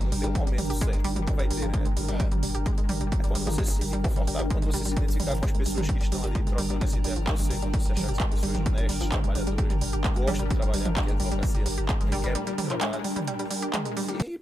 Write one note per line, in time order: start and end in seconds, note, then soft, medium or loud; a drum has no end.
0.00 0.12 G1 medium
0.00 0.07 G#3 medium
0.00 14.22 D4 medium
0.00 14.22 A#4 medium
0.00 14.22 G5 medium
0.00 14.22 A#5 medium
0.00 closed hi-hat medium
0.00 mid tom medium
0.12 0.23 G1 loud
0.12 0.22 G3 medium
0.12 open hi-hat medium
0.24 0.35 G1 medium
0.24 0.30 G3 medium
0.24 closed hi-hat medium
0.35 0.42 G3 medium
0.35 kick loud
0.35 closed hi-hat medium
0.47 0.58 G1 medium
0.47 0.53 G3 medium
0.47 closed hi-hat medium
0.58 0.69 G1 loud
0.58 0.68 G3 medium
0.58 mid tom medium
0.58 open hi-hat loud
0.70 0.81 G1 medium
0.70 0.76 G4 medium
0.70 closed hi-hat medium
0.81 0.88 G#3 loud
0.81 kick loud
0.81 closed hi-hat medium
0.93 1.04 G1 medium
0.93 0.99 G#3 medium
0.93 closed hi-hat medium
1.04 1.16 G1 loud
1.04 1.14 G3 loud
1.04 open hi-hat medium
1.16 1.27 G1 medium
1.16 1.20 G3 medium
1.16 closed hi-hat medium
1.16 mid tom medium
1.27 1.34 G3 medium
1.27 kick loud
1.27 closed hi-hat loud
1.39 1.50 G1 medium
1.39 1.45 G3 medium
1.39 closed hi-hat medium
1.50 1.62 G1 loud
1.50 1.57 G3 medium
1.50 open hi-hat loud
1.62 1.73 G1 medium
1.62 1.69 F3 medium
1.62 closed hi-hat medium
1.74 1.80 G#3 medium
1.74 kick loud
1.74 closed hi-hat loud
1.74 mid tom medium
1.85 1.96 G1 medium
1.85 1.92 G#3 medium
1.85 closed hi-hat medium
1.97 2.08 G1 loud
1.97 2.06 G3 medium
1.97 open hi-hat loud
2.08 2.20 G1 medium
2.08 2.15 G3 medium
2.08 closed hi-hat medium
2.20 2.26 G3 medium
2.20 kick loud
2.20 closed hi-hat loud
2.32 2.42 G1 medium
2.32 2.38 G3 medium
2.32 closed hi-hat medium
2.32 mid tom medium
2.43 2.54 G1 loud
2.43 2.53 G3 medium
2.43 open hi-hat loud
2.55 2.66 G1 medium
2.55 2.61 G4 medium
2.55 closed hi-hat medium
2.66 2.72 G#3 loud
2.66 kick loud
2.66 closed hi-hat loud
2.78 2.88 G1 medium
2.78 2.84 G#3 medium
2.78 closed hi-hat medium
2.89 3.00 G1 loud
2.89 2.99 G3 loud
2.89 mid tom medium
2.89 open hi-hat loud
3.01 3.12 G1 medium
3.01 3.04 G3 medium
3.01 closed hi-hat medium
3.12 3.19 G3 medium
3.12 kick loud
3.12 closed hi-hat loud
3.24 3.34 G1 medium
3.24 3.30 G3 medium
3.24 closed hi-hat medium
3.35 3.46 G1 loud
3.35 3.42 G3 medium
3.35 open hi-hat loud
3.47 3.58 G1 medium
3.47 3.53 F3 medium
3.47 closed hi-hat medium
3.47 mid tom medium
3.58 3.65 G#3 loud
3.58 kick loud
3.58 closed hi-hat loud
3.70 3.81 G1 medium
3.70 3.76 G#3 medium
3.70 closed hi-hat soft
3.81 3.93 G1 loud
3.81 3.91 G3 medium
3.81 open hi-hat loud
3.93 4.04 G1 medium
3.93 3.99 G3 medium
3.93 closed hi-hat medium
4.04 4.11 G3 medium
4.04 kick loud
4.04 closed hi-hat medium
4.04 mid tom medium
4.16 4.27 G1 medium
4.16 4.22 G3 medium
4.16 closed hi-hat medium
4.27 4.39 G1 loud
4.27 4.37 G3 medium
4.27 open hi-hat loud
4.39 4.50 G1 medium
4.39 4.45 G4 medium
4.39 closed hi-hat medium
4.50 4.57 G#3 loud
4.50 kick loud
4.50 closed hi-hat loud
4.62 4.73 G1 medium
4.62 4.69 G#3 medium
4.62 closed hi-hat medium
4.62 mid tom medium
4.74 4.85 G1 medium
4.74 4.83 G3 loud
4.74 open hi-hat loud
4.85 4.96 G1 medium
4.85 4.89 G3 medium
4.85 closed hi-hat medium
4.97 5.03 G3 medium
4.97 kick loud
4.97 closed hi-hat medium
5.08 5.19 G1 medium
5.08 5.15 G3 medium
5.08 closed hi-hat medium
5.20 5.31 G1 loud
5.20 5.26 G3 medium
5.20 mid tom medium
5.20 open hi-hat loud
5.31 5.43 G1 medium
5.31 5.38 F3 medium
5.31 closed hi-hat medium
5.43 5.49 G#3 loud
5.43 kick loud
5.43 closed hi-hat medium
5.55 5.65 G1 medium
5.55 5.61 G#3 medium
5.55 closed hi-hat medium
5.66 5.77 G1 loud
5.66 5.76 G3 medium
5.66 open hi-hat loud
5.78 5.89 G1 medium
5.78 5.84 G3 medium
5.78 closed hi-hat medium
5.78 mid tom medium
5.89 5.95 G3 medium
5.89 kick loud
5.89 closed hi-hat medium
6.01 6.11 G1 medium
6.01 6.07 G3 medium
6.01 closed hi-hat medium
6.12 6.23 G1 loud
6.12 6.22 G3 medium
6.12 open hi-hat loud
6.24 6.35 G1 medium
6.24 6.30 G4 medium
6.24 closed hi-hat medium
6.35 6.42 G#3 loud
6.35 kick loud
6.35 closed hi-hat medium
6.35 mid tom medium
6.47 6.58 G1 medium
6.47 6.53 G#3 medium
6.47 closed hi-hat medium
6.58 6.69 G1 medium
6.58 6.68 G3 loud
6.58 open hi-hat loud
6.70 6.81 G1 medium
6.70 6.74 G3 medium
6.70 closed hi-hat soft
6.81 6.88 G3 medium
6.81 kick loud
6.81 closed hi-hat medium
6.81 mid tom medium
6.93 7.04 G1 medium
6.93 6.99 G3 medium
6.93 closed hi-hat medium
7.04 7.16 G1 medium
7.04 7.11 G3 medium
7.04 open hi-hat loud
7.16 7.27 G1 medium
7.16 7.22 F3 medium
7.16 closed hi-hat soft
7.27 7.34 G#3 loud
7.27 kick loud
7.27 clap loud
7.27 closed hi-hat medium
7.39 7.50 G1 medium
7.39 7.45 G#3 medium
7.39 closed hi-hat medium
7.39 mid tom medium
7.50 7.62 G1 loud
7.50 7.60 G3 medium
7.50 open hi-hat loud
7.62 7.73 G1 medium
7.62 7.69 G3 medium
7.62 closed hi-hat medium
7.74 7.80 G3 medium
7.74 kick loud
7.74 closed hi-hat medium
7.85 7.96 G1 medium
7.85 7.92 G3 medium
7.85 closed hi-hat soft
7.97 8.08 G1 loud
7.97 8.06 G3 medium
7.97 mid tom medium
7.97 open hi-hat loud
8.08 8.20 G1 medium
8.08 8.15 G4 medium
8.08 closed hi-hat medium
8.20 8.26 G#3 loud
8.20 kick loud
8.20 clap loud
8.20 closed hi-hat medium
8.32 8.42 G1 medium
8.32 8.38 G#3 medium
8.32 closed hi-hat soft
8.43 8.54 G1 loud
8.43 8.53 G3 loud
8.43 open hi-hat medium
8.55 8.66 G1 medium
8.55 8.58 G3 medium
8.55 closed hi-hat soft
8.55 mid tom medium
8.66 8.72 G3 medium
8.66 kick loud
8.66 closed hi-hat medium
8.78 8.88 G1 medium
8.78 8.84 G3 medium
8.78 closed hi-hat medium
8.89 9.00 G1 medium
8.89 8.95 G3 medium
8.89 open hi-hat loud
9.01 9.12 G1 medium
9.01 9.07 F3 medium
9.01 closed hi-hat soft
9.12 9.19 G#3 medium
9.12 kick loud
9.12 clap loud
9.12 closed hi-hat medium
9.12 mid tom medium
9.24 9.35 G1 medium
9.24 9.30 G#3 medium
9.24 closed hi-hat soft
9.35 9.46 G1 loud
9.35 9.45 G3 medium
9.35 open hi-hat medium
9.47 9.58 G1 medium
9.47 9.53 G3 medium
9.47 closed hi-hat medium
9.58 9.65 G3 medium
9.58 kick loud
9.58 closed hi-hat medium
9.70 9.81 G1 medium
9.70 9.76 G3 medium
9.70 closed hi-hat soft
9.70 mid tom medium
9.81 9.93 G1 loud
9.81 9.91 G3 medium
9.81 open hi-hat loud
9.93 10.04 G1 medium
9.93 9.99 G4 medium
9.93 closed hi-hat medium
10.04 10.11 G#3 loud
10.04 kick loud
10.04 clap loud
10.04 closed hi-hat medium
10.16 10.27 G1 medium
10.16 10.22 G#3 medium
10.16 closed hi-hat soft
10.27 10.39 G1 loud
10.27 10.37 G3 loud
10.27 mid tom medium
10.27 open hi-hat medium
10.39 10.50 G1 medium
10.39 10.43 G3 medium
10.39 closed hi-hat soft
10.50 10.57 G3 medium
10.50 kick loud
10.50 closed hi-hat medium
10.62 10.73 G1 medium
10.62 10.68 G3 medium
10.62 closed hi-hat medium
10.74 10.85 G1 loud
10.74 10.80 G3 medium
10.74 open hi-hat loud
10.85 10.96 G1 medium
10.85 10.92 F3 medium
10.85 closed hi-hat soft
10.85 mid tom medium
10.97 11.03 G#3 medium
10.97 kick loud
10.97 clap loud
10.97 closed hi-hat loud
11.08 11.19 G1 medium
11.08 11.15 G#3 medium
11.08 closed hi-hat medium
11.20 11.31 G1 loud
11.20 11.29 G3 medium
11.20 open hi-hat medium
11.31 11.43 G1 medium
11.31 11.38 G3 medium
11.31 closed hi-hat medium
11.43 11.49 G3 medium
11.43 kick loud
11.43 closed hi-hat medium
11.43 mid tom medium
11.54 11.65 G1 medium
11.54 11.61 G3 medium
11.54 closed hi-hat soft
11.66 11.77 G1 loud
11.66 11.76 G3 medium
11.66 open hi-hat loud
11.78 11.89 G1 medium
11.78 11.84 G4 medium
11.78 closed hi-hat medium
11.89 11.95 G#3 loud
11.89 kick loud
11.89 clap loud
11.89 closed hi-hat medium
12.01 12.12 G1 medium
12.01 12.07 G#3 medium
12.01 closed hi-hat medium
12.01 mid tom medium
12.12 12.23 G1 medium
12.12 12.22 G3 loud
12.12 open hi-hat medium
12.24 12.35 G1 medium
12.24 12.28 G3 medium
12.24 closed hi-hat medium
12.35 12.42 G3 medium
12.35 closed hi-hat medium
12.47 12.53 G3 medium
12.47 closed hi-hat medium
12.58 12.65 G3 medium
12.58 mid tom medium
12.58 open hi-hat loud
12.70 12.76 F3 medium
12.70 clap soft
12.70 closed hi-hat medium
12.81 12.88 G#3 loud
12.81 clap loud
12.81 closed hi-hat loud
12.93 12.99 G#3 medium
12.93 closed hi-hat soft
13.04 13.14 G3 medium
13.04 open hi-hat medium
13.16 13.22 G3 medium
13.16 closed hi-hat medium
13.16 mid tom medium
13.27 13.34 G3 medium
13.27 closed hi-hat medium
13.39 13.45 G3 medium
13.39 closed hi-hat medium
13.51 13.60 G3 medium
13.51 open hi-hat loud
13.62 13.69 G4 medium
13.62 closed hi-hat medium
13.74 13.80 G#3 loud
13.74 clap loud
13.74 closed hi-hat loud
13.74 mid tom medium
13.85 13.92 G#3 medium
13.85 closed hi-hat medium
13.97 14.06 G3 loud
13.97 open hi-hat medium
14.08 14.12 G3 medium
14.08 closed hi-hat medium